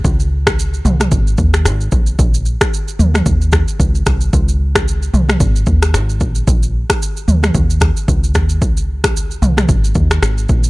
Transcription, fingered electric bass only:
X:1
M:4/4
L:1/16
Q:"Swing 16ths" 1/4=112
K:Abmix
V:1 name="Fingered electric bass" clef=bass
D,,6 C,,2 A,,,2 E,,2 A,,,2 B,,,2 | B,,,3 z3 E,,2 E,,3 z D,,2 C,,2 | D,,6 C,,2 A,,,2 E,,2 A,,,2 B,,,2 | B,,,3 z3 E,,2 E,,3 z D,,2 E,,2 |
D,,6 C,,2 A,,,2 E,,2 A,,,2 B,,,2 |]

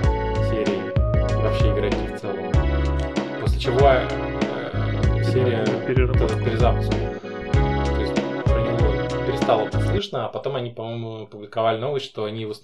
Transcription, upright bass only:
X:1
M:4/4
L:1/16
Q:"Swing 16ths" 1/4=96
K:C#m
V:1 name="Upright bass" clef=bass
A,,,2 G,,, z3 A,,,2 G,,,2 G,,,3 z3 | C,,3 z3 B,,,6 z2 G,,,2 | A,,,2 G,,, z3 A,,,2 G,,,2 G,,,3 z3 | C,,3 z3 B,,,6 z2 G,,,2 |]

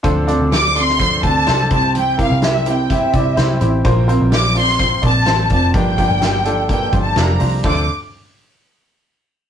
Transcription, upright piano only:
X:1
M:4/4
L:1/8
Q:1/4=126
K:Dm
V:1 name="Upright piano"
[DFAc] [DFAd] [DFAc] [DFAd] [DFAc] [DFAc] [DFAc] [CEGc]- | [CEGc] [CEGB] [CEGB] [CEGB] [CEGc] [CEGd] [CEGc] [CEGc] | [CFBc] [CFBc] [CFBd] [CFBd] [CFBc] [CFBd] [CFBc] [CFBd] | [DFGB] [DFGB] [DFGB] [DFGA] [DFGB] [DFGc] [DFGB] [DFGc] |
[DFAc] z6 z |]
V:2 name="Upright piano" clef=bass
D,3 z4 C,- | C,2 z6 | B,,3 z4 z | G,,3 z4 z |
D,, z6 z |]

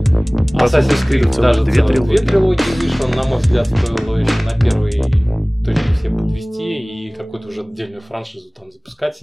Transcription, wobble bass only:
X:1
M:4/4
L:1/8
Q:"Swing 16ths" 1/4=142
K:Am
V:1 name="Wobble bass" clef=bass
A,,,3 C,,4- C,, | A,,,4 E,,,3 A,,,- | A,,,3 A,,,4 C,, | A,,,6 z2 |
z8 |]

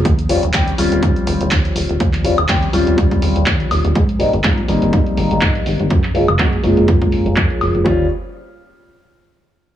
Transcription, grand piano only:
X:1
M:4/4
L:1/16
Q:"Swing 16ths" 1/4=123
K:Ebmix
V:1 name="Grand piano"
z2 [G,CDF]2 [G,CDG] z [G,CDF]2 [G,CD]8- | [G,CD]2 [G,CDF]2 [G,CDG] z [G,CDF]2 [G,CDF]8 | z2 [G,B,CE]2 [G,B,CF] z [G,B,CE]2 [G,B,E]8 | z2 [A,B,DF]2 [A,B,D_G] z [A,B,DF]2 [A,B,D]8 |
[G,CDF]2 z12 z2 |]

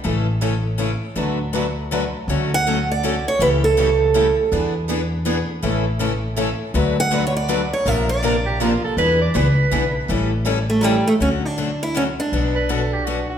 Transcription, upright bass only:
X:1
M:3/4
L:1/8
Q:"Swing" 1/4=161
K:D
V:1 name="Upright bass" clef=bass
A,,,6 | D,,6 | D,,6 | C,,6 |
E,,6 | A,,,6 | D,,6 | _B,,,6 |
E,,2 C,,2 B,,,2 | A,,,6 | D,,6 | B,,,6 |]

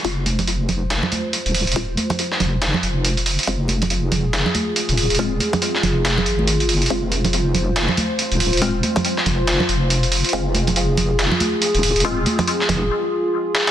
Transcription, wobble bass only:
X:1
M:4/4
L:1/16
Q:"Swing 16ths" 1/4=140
K:Fm
V:1 name="Wobble bass" clef=bass
F,,,6 F,,,3 z4 E,,,2 E,,,- | E,,,2 z4 F,,,3 z F,,,4- F,,, z | F,,,6 F,,,3 z4 E,,,2 E,,,- | E,,,2 z4 F,,,4 A,,,4 _G,,,2 |
F,,,6 F,,,3 z4 E,,,2 E,,,- | E,,,2 z4 F,,,3 z F,,,4- F,,, z | F,,,6 F,,,3 z4 E,,,2 E,,,- | E,,,2 z4 F,,,2 z8 |]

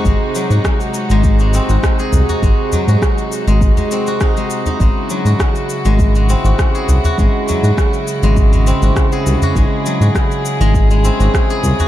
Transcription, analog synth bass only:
X:1
M:4/4
L:1/16
Q:1/4=101
K:none
V:1 name="Analog synth bass" clef=bass
^G,,, z2 ^G,, z3 G,,,3 z G,,, z2 ^B,,, z | ^G,,, z2 ^G,, z3 G,,, G,,, z6 z | ^G,,, z2 ^G,, z3 G,,,3 z G,,, z2 ^B,,, z | ^G,,, z2 ^G,, z3 G,,,3 z G,,, z2 ^B,,, z |
^G,,, z2 ^G,, z3 G,,,3 z G,,, z2 ^B,,, z |]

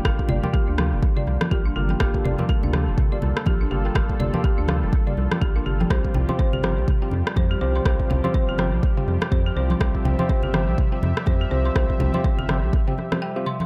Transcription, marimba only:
X:1
M:4/4
L:1/16
Q:"Swing 16ths" 1/4=123
K:Cmix
V:1 name="Marimba"
G z d g G D f z2 d z2 G D G g | G z d g G D f z2 d z2 G D G g | G z d g G D f z2 d z2 G D G g | c z g c' c G b z2 g z2 c G c c' |
c z g c' c G b z2 g z2 c G c c' | c z g c' c G b z2 g z2 c G c c' | c z g c' c G b z2 g z2 g f c' c' |]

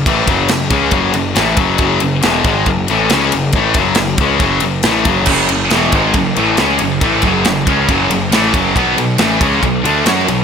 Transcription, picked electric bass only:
X:1
M:4/4
L:1/8
Q:1/4=138
K:F#m
V:1 name="Picked electric bass" clef=bass
A,,, F,,, F,,, C,, F,,, F,,, A,,, F,,, | F,,, F,,, E,,, G,,, F,,, A,,, C,, F,,, | A,,, F,,, F,,, C,, F,,, F,,, A,,, F,,, | F,,, F,,, E,,, G,,, F,,, A,,, C,, F,,, |
A,,, F,,, F,,, C,, F,,, F,,, A,,, F,,, | B,,, B,,, A,,, C,, B,,, D,, F,, B,,, |]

